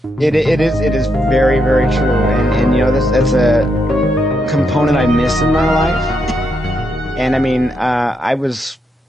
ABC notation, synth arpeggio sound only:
X:1
M:4/4
L:1/16
Q:1/4=109
K:Abmix
V:1 name="Synth arpeggio sound" clef=bass
A,, C, A,, C, E, A,, C, A,, C, E, A,, C, A,, C, E, A,, | C, A,, C, E, A,, C, A,, C, E, A,, C, A,, C, E, A,, C, | E,, G,, B,, E,, G,, E,, G,, B,, E,, G,, E,, G,, B,, E,, G,, E,, | G,, B,, E,, G,, E,, G,, B,, E,, G,, E,, B,, B,, E,, G,, E,, E,, |]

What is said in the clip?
It it is it is very very true, and and you know that's that's a component I miss in my life. And I mean, uh, I was